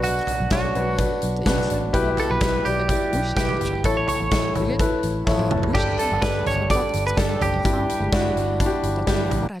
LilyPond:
<<
  \new Staff \with { instrumentName = "Clean electric guitar" } { \time 4/4 \key g \lydian \tempo 4 = 126 fis'4 fis'4 r2 | r8 a'16 b'8. g'4. g'4 | a'16 cis''16 cis''4 r2 r8 | g'8 a'8 b'8 cis''8 d''8. b'16 a'8 g'8~ |
g'4. r2 r8 | }
  \new Staff \with { instrumentName = "Grand piano" } { \time 4/4 \key g \lydian <d' fis' b'>4 <d' fis' cis''>8 <d' fis' b'>8 <d' fis' b'>4 <d' fis' b'>4 | <e' g' b'>4 <e' g' b'>8 <e' g' d''>8 <e' g' d''>4 <e' g' b'>4 | <e' a' cis''>4 <e' a' cis''>8 <e' a' cis''>8 <e' a' b'>4 <e' a' cis''>4 | <d' g' a'>4 <d' g' a'>4 <d' g' a'>4 <d' g' a'>4 |
<d' e' g'>4 <d' e' fis'>4 <d' e' fis' g'>4 <d' e' g'>4 | }
  \new Staff \with { instrumentName = "Grand piano" } { \clef bass \time 4/4 \key g \lydian b,4 r2. | b,4. r2 r8 | a,4. r4. e''8 a''8 | g,4. r2 r8 |
g,4. r2 r8 | }
  \new Staff \with { instrumentName = "Fingered electric bass" } { \clef bass \time 4/4 \key g \lydian b,,8 r16 b,,16 b,,8 b,,8. r16 b,,8 b,,8 a,,8 | b,,8 r16 b,,16 b,,8 b,,8. r16 b,,8 r8 g,,8 | a,,8 r16 a,,16 a,,8 a,,8. r16 a,,8 a,,8 fis,,8 | g,,8 r16 g,,16 r8 g,,8. r16 g,,8 g,,8 fis,,8 |
g,,8 r16 g,,16 r8 g,,8. r16 g,,8 g,,8 a,,8 | }
  \new DrumStaff \with { instrumentName = "Drums" } \drummode { \time 4/4 hh8 <hh tomfh>8 <hh bd sn>8 hh8 <hh bd>8 hh8 <hh bd sn>16 <hh tomfh>16 hh8 | <hh bd>8 <hh tomfh>8 <hh bd sn>8 hh8 <hh bd>8 hh8 <hh bd sn>16 tomfh16 hh8 | <hh bd>8 <hh tomfh>8 <hh bd sn>8 <hh tomfh>8 <hh bd>8 hh8 <bd sn>16 tommh16 toml16 tomfh16 | <cymc bd>8 hh8 <hh bd sn>8 <hh tomfh>8 <hh bd>8 hh8 <hh bd sn>8 <hh tomfh>8 |
<hh bd>8 hh8 <hh bd sn>8 hh8 <hh bd>8 hh8 <hh bd sn>8 <hh tomfh>8 | }
>>